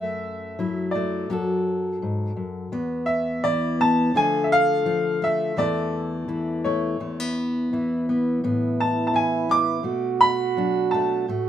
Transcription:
0.00 1.26 F#2 medium
0.00 0.94 A3 medium
0.00 0.87 E5 medium
0.59 1.25 F#3 medium
0.59 1.26 E4 medium
0.91 1.30 A3 medium
0.91 1.60 D5 medium
1.30 2.01 F#2 medium
1.30 2.68 F#3 medium
1.30 2.69 F#4 medium
1.30 2.70 A4 medium
2.02 2.36 G#2 medium
2.36 2.72 F#2 medium
2.72 4.15 E2 medium
2.72 3.79 B3 medium
3.06 3.44 E5 medium
3.44 4.15 E3 medium
3.44 4.11 E4 medium
3.44 3.81 D5 medium
3.81 4.11 B3 medium
3.81 4.17 A5 medium
4.14 5.53 D3 medium
4.14 4.84 F3 medium
4.14 5.21 A3 medium
4.14 4.85 F4 medium
4.14 5.54 A4 medium
4.14 4.46 G#5 medium
4.44 4.51 E5 medium
4.52 5.25 F5 loud
4.86 5.53 F3 medium
4.86 5.54 F4 medium
5.22 5.57 A3 medium
5.22 5.60 E5 medium
5.56 6.99 E2 medium
5.56 6.27 E3 medium
5.56 6.64 A3 medium
5.56 6.27 E4 medium
5.56 6.98 A4 medium
5.56 6.69 D5 medium
6.28 7.72 E3 medium
6.28 6.96 E4 medium
6.64 6.99 A3 medium
6.64 7.32 C#5 medium
7.00 8.43 E2 medium
7.00 7.20 A3 medium
7.20 8.08 B3 soft
7.73 9.12 E3 medium
7.73 8.40 E4 medium
8.09 8.40 B3 soft
8.44 9.83 A2 medium
8.44 9.48 B3 medium
8.44 9.86 E4 medium
8.80 9.06 A5 medium
9.07 9.15 A5 medium
9.13 9.86 E3 medium
9.13 9.82 E4 medium
9.13 9.53 G#5 medium
9.49 9.82 B3 medium
9.49 10.19 D6 loud
9.83 11.28 B2 medium
9.83 10.93 A3 medium
9.83 11.28 F#4 loud
10.21 10.95 B5 medium
10.57 11.25 F#3 medium
10.57 11.25 D4 medium
10.91 11.28 A3 medium
10.91 11.26 A5 medium
11.28 11.48 A2 medium
11.28 11.48 A3 medium
11.28 11.48 F#4 loud

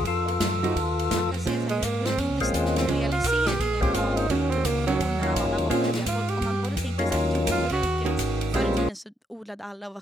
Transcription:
0.05 0.39 F2 medium
0.05 1.31 F4 medium
0.05 1.31 A4 loud
0.05 kick soft
0.05 ride medium
0.28 ride soft
0.40 0.74 F#2 medium
0.40 kick soft
0.40 snare medium
0.40 hi-hat pedal medium
0.40 ride medium
0.63 0.74 F3 medium
0.63 0.75 A3 medium
0.63 0.74 D#4 medium
0.63 0.75 F#4 medium
0.63 ride soft
0.76 1.10 D#2 medium
0.76 kick soft
0.76 ride medium
0.99 ride soft
1.11 1.45 F2 medium
1.11 kick soft
1.11 snare medium
1.11 hi-hat pedal medium
1.11 ride medium
1.34 ride soft
1.46 1.81 A#2 medium
1.46 1.66 F3 medium
1.46 1.67 G#3 medium
1.46 1.67 C#4 medium
1.46 kick soft
1.46 ride medium
1.69 1.85 G#3 medium
1.69 ride soft
1.82 2.16 G#2 medium
1.82 2.07 A#3 medium
1.82 kick soft
1.82 hi-hat pedal medium
1.82 ride medium
2.05 2.21 C4 loud
2.05 snare soft
2.05 ride soft
2.18 2.29 F2 medium
2.18 2.41 C#4 medium
2.18 kick soft
2.18 ride medium
2.29 2.41 C#2 soft
2.40 2.51 A#1 medium
2.40 2.57 F3 medium
2.40 2.86 G#3 medium
2.40 2.86 A#3 medium
2.40 2.86 C4 medium
2.40 2.86 C#4 medium
2.40 2.86 F4 medium
2.40 ride soft
2.53 2.87 D#2 medium
2.53 2.79 G#3 medium
2.53 kick soft
2.53 hi-hat pedal medium
2.53 ride medium
2.65 snare soft
2.76 2.92 C4 medium
2.76 snare soft
2.76 ride soft
2.88 3.22 C#2 medium
2.88 3.08 F3 medium
2.88 3.09 G#3 medium
2.88 3.09 C#4 medium
2.88 3.12 C#4 medium
2.88 kick soft
2.88 ride medium
3.11 3.29 F4 medium
3.11 ride soft
3.24 3.58 B1 medium
3.24 3.48 A#4 loud
3.24 kick soft
3.24 hi-hat pedal medium
3.24 ride medium
3.46 3.62 G4 loud
3.46 snare medium
3.46 ride soft
3.60 3.93 A#1 medium
3.60 3.82 G#4 loud
3.60 kick soft
3.60 ride medium
3.81 4.27 G#3 medium
3.81 4.27 A#3 medium
3.81 4.27 C4 medium
3.81 4.27 C#4 medium
3.81 4.27 F4 medium
3.81 3.96 G4 medium
3.81 kick soft
3.81 ride soft
3.94 4.29 G#1 medium
3.94 4.18 F4 medium
3.94 kick soft
3.94 hi-hat pedal medium
3.94 ride medium
4.16 4.32 D#4 medium
4.16 ride soft
4.30 4.64 D#2 medium
4.30 4.83 D#3 medium
4.30 4.83 A#3 medium
4.30 4.52 C#4 medium
4.30 4.84 C#4 medium
4.30 4.84 F#4 medium
4.30 kick soft
4.30 ride medium
4.51 4.66 C4 medium
4.51 ride soft
4.65 4.99 C#2 medium
4.65 4.86 A#3 medium
4.65 kick soft
4.65 hi-hat pedal medium
4.65 ride medium
4.87 4.99 D#3 medium
4.87 5.67 F#3 medium
4.87 4.99 A#3 medium
4.87 4.99 C#4 medium
4.87 4.99 F#4 medium
4.87 ride soft
5.00 5.35 D#2 medium
5.00 kick soft
5.00 ride medium
5.21 5.68 F#3 medium
5.21 5.68 A#3 medium
5.21 5.68 C#4 medium
5.21 5.69 D#4 medium
5.21 5.69 F4 medium
5.21 ride soft
5.35 5.47 A#1 medium
5.35 kick soft
5.35 hi-hat pedal medium
5.35 ride medium
5.46 5.59 F#1 medium
5.58 5.70 D#2 medium
5.58 ride soft
5.70 6.05 A#2 medium
5.70 5.91 G#3 medium
5.70 5.91 A#3 medium
5.70 5.91 C4 medium
5.70 5.91 C#4 medium
5.70 5.91 F4 medium
5.70 kick soft
5.70 ride medium
5.83 snare soft
5.93 snare soft
5.93 ride soft
6.06 6.40 G#2 medium
6.06 6.31 F4 medium
6.06 kick soft
6.06 hi-hat pedal medium
6.06 ride medium
6.28 6.65 G4 loud
6.28 ride soft
6.41 6.76 G2 medium
6.41 kick soft
6.41 ride medium
6.64 ride soft
6.77 7.11 F2 medium
6.77 kick soft
6.77 hi-hat pedal medium
6.77 ride medium
6.98 7.09 F#3 medium
6.98 7.10 A#3 medium
6.98 7.09 C#4 medium
6.98 7.09 D#4 medium
6.98 7.10 F4 medium
6.98 ride soft
7.10 7.47 D#2 medium
7.10 7.65 F#3 medium
7.10 7.65 A#3 medium
7.10 7.65 C#4 medium
7.10 7.65 D#4 medium
7.10 7.65 F4 medium
7.10 kick soft
7.10 ride medium
7.35 ride soft
7.47 7.59 F2 medium
7.47 kick soft
7.47 hi-hat pedal medium
7.47 ride medium
7.51 7.71 F4 medium
7.58 7.71 D#2 medium
7.70 7.82 C#2 medium
7.70 8.05 F#4 loud
7.70 ride soft
7.83 8.18 D#2 medium
7.83 kick soft
7.83 ride medium
8.05 8.51 D#3 medium
8.05 8.51 A#3 medium
8.05 8.52 C#4 medium
8.05 8.52 F#4 medium
8.05 ride soft
8.19 8.53 G#1 medium
8.19 kick soft
8.19 hi-hat pedal medium
8.19 ride medium
8.41 ride medium
8.54 8.88 A#1 medium
8.54 8.75 E3 medium
8.54 8.75 G3 medium
8.54 8.89 G#3 medium
8.54 8.89 A#3 medium
8.54 8.75 C4 medium
8.54 8.89 C#4 medium
8.54 8.89 F4 medium
8.54 kick soft
8.54 ride medium
8.77 8.89 F3 medium
8.77 8.89 G#3 medium
8.77 8.89 C#4 medium
8.77 ride medium

